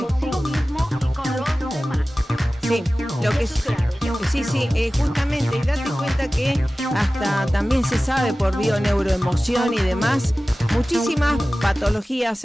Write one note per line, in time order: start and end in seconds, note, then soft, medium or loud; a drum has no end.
0.09 kick loud
0.09 closed hi-hat medium
0.09 ride medium
0.22 0.34 C4 medium
0.22 closed hi-hat soft
0.22 high conga medium
0.32 0.57 C3 medium
0.32 kick medium
0.32 open hi-hat loud
0.32 ride medium
0.32 high woodblock medium
0.45 snare soft
0.45 open hi-hat medium
0.45 high woodblock medium
0.55 0.62 A#2 medium
0.55 kick loud
0.55 snare loud
0.55 clap loud
0.55 closed hi-hat medium
0.55 ride medium
0.55 high conga medium
0.68 closed hi-hat soft
0.79 0.83 C2 loud
0.79 open hi-hat loud
0.79 mid tom medium
0.79 ride medium
0.91 0.97 C3 loud
0.91 closed hi-hat soft
0.91 high conga medium
1.01 1.12 C3 medium
1.01 kick loud
1.01 closed hi-hat medium
1.01 ride medium
1.14 closed hi-hat soft
1.24 1.39 C4 loud
1.24 open hi-hat loud
1.24 mid tom medium
1.24 ride medium
1.24 high conga medium
1.37 1.41 A#3 loud
1.37 closed hi-hat soft
1.47 kick loud
1.47 snare loud
1.47 clap loud
1.47 closed hi-hat medium
1.47 ride medium
1.60 1.72 C4 medium
1.60 snare soft
1.60 closed hi-hat soft
1.60 high conga medium
1.71 1.95 C3 medium
1.71 open hi-hat loud
1.71 ride medium
1.84 closed hi-hat soft
1.84 high woodblock medium
1.94 2.01 G#2 medium
1.94 kick loud
1.94 closed hi-hat medium
1.94 ride medium
1.94 high conga medium
2.07 open hi-hat medium
2.17 2.21 A#1 loud
2.17 open hi-hat loud
2.17 ride medium
2.17 high woodblock medium
2.29 2.35 A#2 loud
2.29 snare soft
2.29 closed hi-hat soft
2.29 high conga medium
2.29 high woodblock medium
2.39 2.51 A#2 medium
2.39 kick loud
2.39 snare loud
2.39 clap loud
2.39 closed hi-hat medium
2.39 ride medium
2.53 closed hi-hat soft
2.63 2.77 A#3 loud
2.63 open hi-hat loud
2.63 mid tom medium
2.63 ride medium
2.63 high conga medium
2.76 2.79 G#3 loud
2.76 closed hi-hat soft
2.86 kick loud
2.86 closed hi-hat medium
2.86 ride medium
2.99 3.11 A#3 medium
2.99 closed hi-hat soft
2.99 high conga medium
3.09 3.34 A#2 medium
3.09 open hi-hat loud
3.09 ride medium
3.22 closed hi-hat soft
3.22 mid tom medium
3.32 3.39 G#2 medium
3.32 kick loud
3.32 snare loud
3.32 clap loud
3.32 closed hi-hat medium
3.32 ride medium
3.32 high conga medium
3.45 snare soft
3.45 closed hi-hat soft
3.55 3.60 A#1 loud
3.55 snare soft
3.55 open hi-hat loud
3.55 ride medium
3.67 3.74 A#2 loud
3.67 snare soft
3.67 closed hi-hat soft
3.67 high conga medium
3.67 high woodblock medium
3.78 3.89 A#2 medium
3.78 kick loud
3.78 closed hi-hat medium
3.78 ride medium
3.91 closed hi-hat soft
4.01 4.16 A#3 loud
4.01 kick medium
4.01 open hi-hat loud
4.01 ride medium
4.01 high conga medium
4.01 high woodblock medium
4.14 4.18 G#3 loud
4.14 snare soft
4.14 open hi-hat medium
4.14 high woodblock medium
4.24 kick loud
4.24 snare loud
4.24 clap loud
4.24 closed hi-hat medium
4.24 ride medium
4.37 4.49 A#3 medium
4.37 closed hi-hat soft
4.37 high conga medium
4.48 4.72 A#2 medium
4.48 open hi-hat loud
4.48 mid tom medium
4.48 ride medium
4.61 closed hi-hat soft
4.71 4.78 G#2 medium
4.71 kick loud
4.71 closed hi-hat medium
4.71 ride medium
4.71 high conga medium
4.84 closed hi-hat soft
4.94 5.08 A#1 medium
4.94 open hi-hat loud
4.94 mid tom medium
4.94 ride medium
5.07 5.12 A#3 medium
5.07 closed hi-hat soft
5.07 high conga medium
5.17 5.21 A#2 medium
5.17 kick loud
5.17 snare loud
5.17 clap loud
5.17 closed hi-hat medium
5.17 ride medium
5.30 5.35 A#2 medium
5.30 snare soft
5.30 closed hi-hat soft
5.39 5.51 A#2 loud
5.39 open hi-hat loud
5.39 ride medium
5.39 high conga medium
5.53 5.61 C3 medium
5.53 closed hi-hat soft
5.53 high woodblock medium
5.63 kick loud
5.63 closed hi-hat medium
5.63 ride medium
5.76 5.88 C4 medium
5.76 open hi-hat medium
5.86 6.11 C3 medium
5.86 open hi-hat loud
5.86 ride medium
5.86 high conga medium
5.86 high woodblock medium
5.99 snare soft
5.99 closed hi-hat soft
5.99 high woodblock medium
6.09 6.16 A#2 medium
6.09 kick loud
6.09 snare loud
6.09 clap loud
6.09 closed hi-hat medium
6.09 ride medium
6.22 closed hi-hat soft
6.22 high conga medium
6.32 6.37 C2 loud
6.32 open hi-hat loud
6.32 mid tom medium
6.32 ride medium
6.45 6.51 C3 loud
6.45 closed hi-hat soft
6.55 6.66 C3 medium
6.55 kick loud
6.55 closed hi-hat medium
6.55 ride medium
6.55 high conga medium
6.68 closed hi-hat soft
6.78 6.93 C4 loud
6.78 open hi-hat loud
6.78 ride medium
6.91 6.95 A#3 loud
6.91 closed hi-hat soft
6.91 mid tom medium
6.91 high conga medium
7.01 kick loud
7.01 snare loud
7.01 clap loud
7.01 closed hi-hat medium
7.01 ride medium
7.14 7.26 C4 medium
7.14 snare soft
7.14 closed hi-hat soft
7.25 7.49 C3 medium
7.25 snare soft
7.25 open hi-hat loud
7.25 ride medium
7.25 high conga medium
7.37 snare soft
7.37 closed hi-hat soft
7.37 high woodblock medium
7.48 7.55 A#2 medium
7.48 kick loud
7.48 closed hi-hat medium
7.48 ride medium
7.60 closed hi-hat soft
7.60 high conga medium
7.71 7.75 C2 loud
7.71 kick medium
7.71 open hi-hat loud
7.71 ride medium
7.71 high woodblock medium
7.83 7.89 C3 loud
7.83 snare soft
7.83 open hi-hat medium
7.83 high woodblock medium
7.94 8.04 C3 medium
7.94 kick loud
7.94 snare loud
7.94 clap loud
7.94 closed hi-hat medium
7.94 ride medium
7.94 high conga medium
8.07 closed hi-hat soft
8.17 8.31 C4 loud
8.17 open hi-hat loud
8.17 mid tom medium
8.17 ride medium
8.30 8.33 A#3 loud
8.30 closed hi-hat medium
8.30 high conga medium
8.39 kick loud
8.39 closed hi-hat medium
8.39 ride medium
8.53 8.65 C4 medium
8.53 closed hi-hat soft
8.63 8.88 C3 medium
8.63 open hi-hat loud
8.63 mid tom medium
8.63 ride medium
8.63 high conga medium
8.76 closed hi-hat medium
8.86 8.93 A#2 medium
8.86 kick loud
8.86 snare loud
8.86 clap loud
8.86 closed hi-hat medium
8.86 ride medium
8.99 snare soft
8.99 closed hi-hat soft
8.99 high conga medium
9.08 9.13 C2 loud
9.08 open hi-hat loud
9.08 ride medium
9.22 9.28 C3 loud
9.22 closed hi-hat soft
9.22 high woodblock medium
9.32 9.43 A#2 medium
9.32 kick loud
9.32 closed hi-hat medium
9.32 ride medium
9.32 high conga medium
9.45 open hi-hat medium
9.55 9.70 A#3 loud
9.55 open hi-hat loud
9.55 ride medium
9.55 high woodblock medium
9.68 9.72 G#3 loud
9.68 snare soft
9.68 closed hi-hat medium
9.68 high conga medium
9.68 high woodblock medium
9.78 kick loud
9.78 snare loud
9.78 clap loud
9.78 closed hi-hat medium
9.78 ride loud
9.91 10.03 A#3 medium
9.91 closed hi-hat soft
10.02 10.26 A#2 medium
10.02 open hi-hat loud
10.02 mid tom medium
10.02 ride medium
10.02 high conga medium
10.14 closed hi-hat soft
10.24 10.32 G#2 medium
10.24 kick loud
10.24 closed hi-hat medium
10.24 ride medium
10.37 closed hi-hat soft
10.37 high conga medium
10.48 10.52 A#1 loud
10.48 snare loud
10.48 open hi-hat loud
10.48 ride medium
10.59 10.66 A#2 loud
10.59 snare loud
10.59 closed hi-hat medium
10.59 mid tom medium
10.59 ride medium
10.70 10.81 A#2 medium
10.70 kick loud
10.70 snare loud
10.70 clap loud
10.70 closed hi-hat medium
10.70 ride medium
10.70 high conga medium
10.83 snare loud
10.83 closed hi-hat soft
10.83 ride medium
10.93 11.08 A#3 loud
10.93 snare soft
10.93 open hi-hat medium
10.93 ride medium
11.07 11.10 G#3 loud
11.07 snare soft
11.07 closed hi-hat medium
11.07 high conga medium
11.07 high woodblock medium
11.17 kick loud
11.17 closed hi-hat medium
11.17 ride medium
11.30 11.42 A#3 medium
11.30 closed hi-hat soft
11.40 11.65 A#2 medium
11.40 kick medium
11.40 snare medium
11.40 open hi-hat loud
11.40 ride medium
11.40 high conga medium
11.40 high woodblock medium
11.52 snare soft
11.52 open hi-hat medium
11.52 high woodblock medium
11.63 11.70 G#2 medium
11.63 kick loud
11.63 clap loud
11.63 closed hi-hat medium
11.63 ride medium
11.76 snare loud
11.76 closed hi-hat soft
11.76 ride medium
11.76 high conga medium
11.86 11.90 A#1 loud
11.86 snare soft
11.86 open hi-hat loud
11.86 mid tom medium